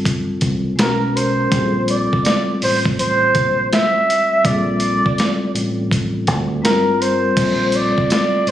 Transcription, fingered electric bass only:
0.00 0.34 G1 medium
0.42 0.75 C2 medium
0.79 1.44 B1 medium
1.52 2.06 A#1 loud
2.62 3.27 A1 medium
3.35 3.68 A#1 medium
4.45 4.99 A#1 loud
5.55 6.28 A1 medium
6.28 6.60 D2 medium
6.64 7.29 G1 medium
7.37 7.91 A#1 medium
8.47 8.51 A1 medium

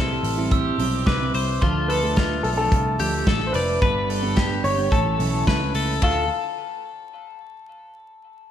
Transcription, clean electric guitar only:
0.00 0.52 A4 medium
0.52 1.04 G4 medium
1.07 1.34 B4 medium
1.35 1.62 C5 medium
1.62 1.90 F4 medium
1.90 2.17 A4 medium
2.17 2.95 F4 medium
3.00 3.27 G4 medium
3.28 3.55 A4 medium
3.55 3.82 D5 medium
3.82 4.10 B4 medium
4.10 4.37 A4 medium
4.37 4.89 G4 medium
4.92 5.44 A4 medium
5.48 5.75 B4 medium
5.75 6.02 A4 medium
6.04 6.29 A4 medium

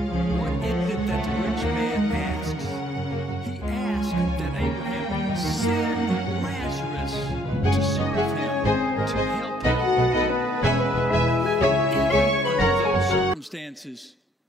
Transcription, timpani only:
6.60 6.68 C#3 soft
6.69 6.75 C#3 soft
6.76 6.82 C#3 soft
6.84 6.90 C#3 soft
6.91 6.98 C#3 soft
6.99 7.06 C#3 soft
7.07 7.14 C#3 soft
7.15 7.21 C#3 soft
7.23 7.28 C#3 soft
7.29 7.36 C#3 medium
7.38 7.44 C#3 medium
7.45 7.51 C#3 medium
7.52 7.61 C#3 medium
7.63 8.11 F#2 medium
11.62 12.08 C#3 medium

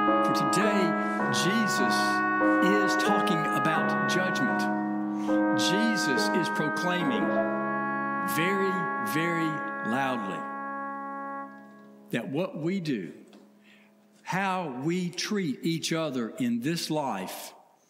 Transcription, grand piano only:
0.00 1.15 C#2 soft
0.00 0.40 G#2 soft
0.00 0.64 G#3 soft
0.07 0.59 E4 soft
0.07 0.59 C#5 soft
0.64 1.20 G#3 soft
1.19 3.71 C#2 soft
1.78 2.79 G#2 soft
2.40 3.02 D#4 soft
2.40 3.02 C5 soft
3.06 4.18 G#3 soft
3.76 6.95 C#2 soft
4.49 5.79 G#2 soft
5.28 6.11 D#4 soft
5.28 6.12 C5 soft
6.17 6.99 G#3 soft
7.00 11.46 C#2 soft
7.07 11.52 C#3 soft
7.14 11.59 G#3 soft
7.21 11.66 E4 soft
7.28 11.73 C#5 soft
7.36 11.81 E5 soft

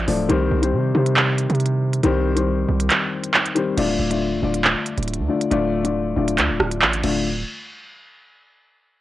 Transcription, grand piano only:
0.00 0.08 F3 loud
0.00 0.08 A3 medium
0.00 0.08 D4 loud
0.00 0.09 A4 loud
0.00 0.09 D5 loud
0.08 0.25 F3 medium
0.08 0.26 A3 medium
0.08 0.26 D4 medium
0.08 0.26 A4 medium
0.08 0.26 D5 loud
0.29 0.56 D#3 loud
0.29 0.56 G3 loud
0.29 0.56 C4 loud
0.29 0.56 G4 medium
0.29 0.56 C5 loud
0.62 0.88 D#3 medium
0.62 0.88 G3 medium
0.62 0.89 C4 medium
0.62 0.89 G4 medium
0.62 0.89 C5 loud
0.95 1.65 D#3 medium
0.95 1.65 G3 medium
0.95 1.66 C4 medium
0.95 1.66 G4 medium
0.95 1.66 C5 medium
2.04 2.30 D#3 loud
2.04 2.30 G3 loud
2.04 2.30 C4 loud
2.04 2.31 G4 loud
2.04 2.31 C5 loud
2.36 3.06 D#3 medium
2.36 3.06 G3 medium
2.36 3.06 C4 medium
2.36 3.07 G4 medium
2.36 3.07 C5 medium
3.55 3.73 D#3 medium
3.55 3.73 G3 medium
3.55 3.73 C4 medium
3.55 3.74 G4 medium
3.55 3.74 C5 loud
3.77 4.04 D3 loud
3.77 4.04 A3 loud
3.77 4.04 F4 loud
3.77 4.04 D5 loud
4.10 4.36 D3 medium
4.10 4.37 A3 medium
4.10 4.37 F4 medium
4.10 4.37 D5 medium
4.42 5.13 D3 medium
4.42 5.13 A3 medium
4.42 5.13 F4 medium
4.42 5.13 D5 loud
5.28 5.47 D3 medium
5.28 5.47 A3 medium
5.28 5.47 F4 medium
5.28 5.47 D5 medium
5.51 5.78 D3 loud
5.51 5.78 A3 loud
5.51 5.78 F4 loud
5.51 5.78 D5 loud
5.84 6.10 D3 medium
5.84 6.10 A3 medium
5.84 6.11 F4 medium
5.84 6.11 D5 medium
6.16 6.87 D3 medium
6.16 6.87 A3 medium
6.16 6.87 F4 medium
6.16 6.87 D5 loud
7.04 7.24 D3 medium
7.04 7.24 A3 medium
7.04 7.24 F4 medium
7.04 7.24 D5 loud

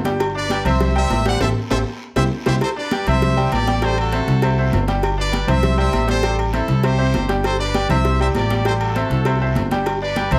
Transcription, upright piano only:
0.05 0.29 G3 medium
0.05 0.30 G4 loud
0.05 0.30 G5 loud
0.35 0.47 D4 medium
0.35 0.47 D5 medium
0.50 0.62 G3 medium
0.50 0.63 G4 medium
0.50 0.63 G5 medium
0.65 0.90 C4 medium
0.65 0.90 C5 medium
0.65 0.90 E5 medium
0.95 1.20 G3 medium
0.95 1.20 G4 loud
0.95 1.20 G5 loud
1.25 1.38 G3 loud
1.25 1.38 G4 loud
1.25 1.38 G5 medium
1.40 1.50 G4 loud
1.40 1.50 A4 loud
1.40 1.50 C5 medium
1.71 1.80 G4 loud
1.71 1.80 A4 medium
1.71 1.80 C5 loud
2.16 2.26 E4 loud
2.16 2.26 G4 medium
2.16 2.26 C5 loud
2.46 2.56 E4 loud
2.46 2.56 G4 loud
2.46 2.56 C5 loud
2.76 2.89 D4 medium
2.76 2.89 D5 medium
2.92 3.04 G3 medium
2.92 3.04 G4 medium
2.92 3.04 G5 medium
3.07 3.32 C4 medium
3.07 3.32 C5 medium
3.07 3.32 E5 medium
3.36 3.61 G3 medium
3.36 3.62 G4 loud
3.36 3.62 G5 loud
3.67 3.79 G3 loud
3.67 3.79 G4 medium
3.67 3.80 G5 loud
3.83 4.07 G3 medium
3.83 4.07 G4 medium
3.83 4.07 G5 medium
4.12 4.37 C4 medium
4.12 4.37 C5 medium
4.12 4.37 E5 medium
4.43 4.55 C4 medium
4.43 4.55 C5 medium
4.43 4.55 E5 medium
4.58 4.83 C4 medium
4.58 4.83 C5 medium
4.58 4.83 E5 medium
4.88 5.13 G3 medium
4.88 5.13 G4 loud
4.88 5.13 G5 medium
5.18 5.30 D4 medium
5.18 5.30 D5 medium
5.32 5.45 G3 medium
5.32 5.45 G4 medium
5.32 5.45 G5 medium
5.47 5.72 C4 medium
5.47 5.73 C5 medium
5.47 5.73 E5 medium
5.77 6.02 G3 loud
5.77 6.03 G4 loud
5.77 6.03 G5 medium
6.07 6.20 G3 medium
6.07 6.20 G4 loud
6.07 6.20 G5 medium
6.23 6.48 G3 medium
6.23 6.48 G4 medium
6.23 6.48 G5 medium
6.53 6.78 C4 medium
6.53 6.78 C5 medium
6.53 6.78 E5 medium
6.83 6.96 C4 medium
6.83 6.96 C5 medium
6.83 6.96 E5 medium
6.98 7.23 C4 medium
6.98 7.23 C5 medium
6.98 7.24 E5 medium
7.28 7.53 G3 medium
7.28 7.54 G4 loud
7.28 7.54 G5 medium
7.59 7.72 D4 medium
7.59 7.72 D5 medium
7.74 7.87 G3 medium
7.74 7.87 G4 medium
7.74 7.87 G5 medium
7.90 8.15 C4 medium
7.90 8.15 C5 medium
7.90 8.15 E5 medium
8.20 8.45 G3 medium
8.20 8.45 G4 loud
8.20 8.45 G5 medium
8.50 8.63 G3 medium
8.50 8.63 G4 medium
8.50 8.63 G5 medium
8.66 8.90 G3 medium
8.66 8.90 G4 medium
8.66 8.90 G5 medium
8.95 9.20 C4 medium
8.95 9.20 C5 medium
8.95 9.21 E5 medium
9.26 9.38 C4 medium
9.26 9.38 C5 medium
9.26 9.38 E5 medium
9.41 9.66 C4 medium
9.41 9.66 C5 medium
9.41 9.66 E5 medium
9.71 9.96 G3 medium
9.71 9.96 G4 loud
9.71 9.96 G5 medium
10.02 10.14 D4 medium
10.02 10.14 D5 medium
10.16 10.28 G3 medium
10.16 10.29 G4 medium
10.16 10.29 G5 medium
10.32 10.39 C4 medium
10.32 10.39 C5 medium
10.32 10.39 E5 medium

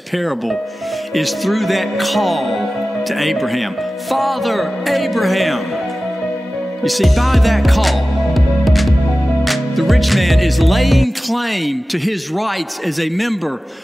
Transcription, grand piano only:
0.50 0.79 D#5 loud
0.81 0.89 E5 medium
0.92 1.08 D#5 medium
1.12 1.27 C#5 medium
1.33 1.61 D#5 medium
1.63 1.71 E5 medium
1.73 1.89 D#5 medium
1.93 2.09 C#5 medium
2.14 2.43 D#5 loud
2.44 2.52 E5 medium
2.55 2.71 F#5 medium
2.75 2.91 E5 medium
2.95 3.24 D#5 medium
3.26 3.34 C#5 medium
3.36 3.75 D#5 medium
3.78 4.06 D#5 loud
4.07 4.15 E5 medium
4.18 4.34 D#5 medium
4.38 4.54 C#5 medium
4.58 4.87 D#5 medium
4.90 4.98 E5 medium
5.00 5.16 D#5 medium
5.21 5.36 C#5 medium
5.40 5.69 D#5 loud
5.71 5.79 E5 medium
5.81 5.97 F#5 medium
6.01 6.17 E5 medium
6.22 6.51 D#5 medium
6.53 6.82 C#5 medium
6.83 6.99 B4 medium
7.03 7.32 D#5 loud
7.34 7.42 E5 medium
7.45 7.61 D#5 medium
7.65 7.80 C#5 medium
7.86 8.14 D#5 medium
8.16 8.24 E5 medium
8.26 8.42 D#5 medium
8.46 8.62 C#5 medium
8.67 8.96 D#5 loud
8.97 9.05 E5 medium
9.08 9.24 F#5 medium
9.28 9.44 E5 medium
9.48 9.77 D#5 medium
9.79 9.87 C#5 medium
9.89 10.28 D#5 medium
10.31 10.59 D#5 loud
10.60 10.68 E5 medium
10.71 10.87 D#5 medium
10.91 11.05 C#5 medium

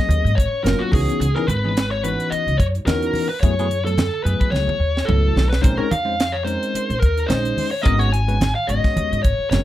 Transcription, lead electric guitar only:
0.00 0.38 D#5 medium
0.35 0.64 C#5 medium
0.64 0.80 A#4 medium
0.79 0.91 F#4 medium
0.93 1.36 G#4 loud
1.35 1.47 A#4 medium
1.47 1.90 B4 medium
1.91 2.03 C#5 medium
2.03 2.32 B4 medium
2.30 2.59 D#5 medium
2.57 2.65 C#5 medium
2.86 3.29 A#4 medium
3.29 3.40 B4 medium
3.41 3.85 C#5 medium
3.85 4.23 A4 medium
4.24 4.50 B4 medium
4.50 5.09 C#5 medium
5.05 5.46 A4 medium
5.49 5.62 B4 medium
5.62 5.77 C5 medium
5.77 5.91 A#4 medium
5.91 6.36 F5 medium
6.32 6.44 C#5 medium
6.44 6.97 C5 medium
7.00 7.27 A#4 medium
7.27 7.71 C5 medium
7.71 7.82 C#5 medium
7.82 7.99 D#5 medium
7.99 8.13 C#5 medium
8.13 8.55 G#5 medium
8.55 8.69 F5 medium
8.67 9.22 D#5 medium
9.23 9.49 C#5 medium
9.50 9.64 C#5 medium

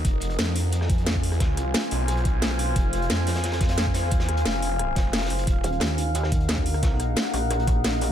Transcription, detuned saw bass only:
0.05 0.20 F1 medium
0.22 0.37 F1 loud
0.39 1.36 F2 medium
1.36 1.73 D#2 medium
1.91 2.75 B1 loud
2.76 2.92 F1 loud
2.93 3.09 F1 loud
3.10 4.04 F2 medium
4.04 4.31 E2 medium
4.31 4.44 D#2 medium
4.45 4.95 F1 loud
4.96 5.29 F1 loud
5.30 5.46 F#1 loud
5.47 5.63 D#1 medium

